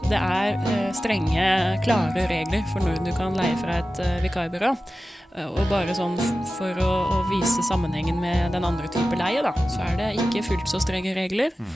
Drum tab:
CC |------------------|---------x--------|x-----------------|------------------|
HH |x-x-x-x-x-x-x-x-x-|x-x-x-x-x---------|--x-x-x-x-x-x-x-x-|x-x-x-x-x-x-x-x-x-|
SD |----o-------o-----|----o-------------|----o-------o-----|----o---o---o-----|
BD |o-------o-----o-o-|o-o---o-oo--------|o-------o-o---o-o-|o-o-----o-o---o-o-|